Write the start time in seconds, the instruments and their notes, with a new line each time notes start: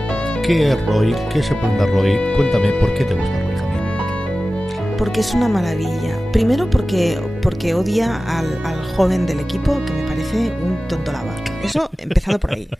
Already playing: grand piano A1 E4 B4 C#5 E5 F#5, double bass A1, analog synth pad C#4 E4 B4, violin A4
0.09 grand piano A1 E5, cello C#3, violin C#5
0.22 cello E3, grand piano C#5
0.35 cello A3, violin B4, grand piano B4
0.48 cello B3, grand piano C#5
0.61 cello A3, grand piano E4, violin A4
0.74 cello E3, grand piano B4
0.87 cello C#3, violin G#4, grand piano B4 C#5
1.01 cello E3, grand piano B4
1.12 cello A3, grand piano E4 C#5, violin F#4
1.27 cello B3, grand piano B4
1.40 cello A3, violin E4, grand piano C#5
1.53 cello E3, grand piano B4
1.64 double bass F#1, grand piano F#2 F#5, cello A3, analog synth pad C#4 A4, violin B4
1.79 grand piano C#5
1.92 cello B3, grand piano B4
2.05 grand piano C#5
2.18 grand piano E4
2.31 grand piano A4
2.44 grand piano B4
2.56 grand piano A4
2.69 grand piano E4
2.81 grand piano A4
2.95 grand piano C#5
3.09 grand piano A4
3.19 grand piano F#2 A5, violin A4
3.34 grand piano C#5
3.48 grand piano B4
3.61 grand piano C#5
3.73 cello A3, grand piano E4, violin C#5
3.87 grand piano A4
3.99 cello G#3, grand piano B4 B5
4.14 grand piano A4
4.26 cello F#3, grand piano E4 C#5, violin B4
4.40 grand piano A4
4.53 violin A4, grand piano C#5
4.66 grand piano A4
4.77 double bass G#1, grand piano G#2 E5, analog synth pad B3 E4 B4, cello B3, violin G#4
4.92 grand piano B4
5.06 violin F#4, grand piano A4
5.19 grand piano B4
5.30 cello B3, grand piano E4 G#5, violin E4
5.44 grand piano B4
5.59 violin G#4, grand piano C#5
5.72 grand piano B4
5.85 grand piano E4 F#5, violin B4
5.99 grand piano B4
6.13 grand piano E4
6.26 grand piano B4
6.39 grand piano G#2 E5, cello B3, violin G#4
6.54 grand piano E4
6.68 grand piano D#4
6.82 grand piano B4
6.95 cello C#4, grand piano E4
7.09 grand piano B4
7.22 cello B3, grand piano C#5
7.37 grand piano B4
7.49 cello C#4, grand piano E4
7.65 grand piano B4
7.77 cello D#4, grand piano E4
7.93 grand piano B4
8.05 double bass B1, grand piano B1, analog synth pad C#4 D#4 B4, cello F#4, violin C#5
8.33 grand piano F#2
8.59 grand piano D#4
8.85 grand piano C#5
9.10 cello C#4, grand piano D#5
9.38 grand piano B4
9.63 grand piano B1, cello D#4
9.90 grand piano F#2
10.17 grand piano D#4
10.42 cello C#4, grand piano C#5
10.70 cello B3, grand piano D#5
10.96 grand piano B4
11.21 double bass A1, grand piano A1, cello E4, analog synth pad E4, violin C#5
11.48 grand piano E2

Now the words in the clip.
¿Qué es Roy? ¿Qué se pregunta Roy? Cuéntame, ¿por qué te gusta Roy, Jamie? Porque es una maravilla. Primero porque, porque odia al, al, joven del equipo, que me parece un tontolaba. Eso empezado por ahí.